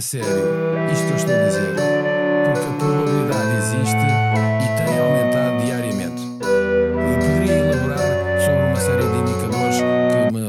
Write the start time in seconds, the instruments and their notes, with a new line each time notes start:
0.21 lute E3 E4 G4, cello E3, viola G3, recorder B4, tambourine
0.72 viola G3, lute E4 G4, recorder E5
1.01 tambourine
1.27 recorder D5, tambourine
1.52 recorder C5, tambourine
1.75 lute D3 F#4 A4, cello D3, viola F#3, recorder D5, tambourine
2.03 recorder D5
2.54 recorder B4, tambourine
2.78 viola F#3, lute F#4 A4, recorder A4, tambourine
3.06 viola G3, tambourine
3.29 lute A3 E4 C5, tambourine
3.33 lute A2, cello A2, viola A3, recorder C5
3.85 recorder F#5
4.09 tambourine
4.31 lute A3 E4 C5, tambourine
4.36 viola A3, recorder E5
4.61 tambourine
4.85 lute B2 B3 B4, cello B2, viola F#3, recorder E5, tambourine
4.91 recorder D#5
5.66 tambourine
5.91 tambourine
6.17 tambourine
6.40 lute E2 B3 B4, cello E2, viola G3, recorder B4, tambourine
6.92 viola G3, lute B3 B4, recorder E5
7.21 tambourine
7.46 recorder D5, tambourine
7.72 recorder C5, tambourine
7.95 lute F#2 C4 F#4, cello F#2, viola F#3, recorder D5, tambourine
8.24 recorder D5
8.75 recorder C5, tambourine
8.80 recorder B4
8.98 viola F#3, lute C4 F#4, recorder A4, tambourine
9.26 tambourine
9.49 lute B2 B3 F#4, cello B2, viola F#3, recorder F#5, tambourine
9.79 recorder D#5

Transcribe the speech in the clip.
sério isto que eu estou a dizer, porque a probabilidade existe e tem aumentado diariamente. Eu poderia elaborar sobre uma série de indicadores que me